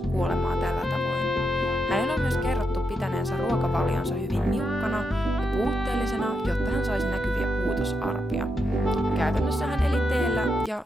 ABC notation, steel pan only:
X:1
M:4/4
L:1/16
Q:"Swing 16ths" 1/4=112
K:Gmix
V:1 name="Steel pan"
z [CFA] [CFG] z [CFB]2 z [CFc] z [CFc] [CFA] z [CFA] z [CFA]2 | z [CFA] [CFA] z [CFA]2 z [CFG] z [CFc] [CFB] z [CFB] z [CFG]2 | z [B,DG] [B,DG] z [B,DG]2 z [B,DE] z [B,DG] [B,DG] z [B,DG] z [B,DG]2 | z [B,DG] [B,DG] z [B,DE]2 z [B,DG] z [B,DE] [B,DG] z [B,DG] z [B,DE]2 |
z [B,DG] [B,DG] z [B,DG] z [B,DG]2 z2 [B,DG] z [B,DF] z [B,DG]2 |]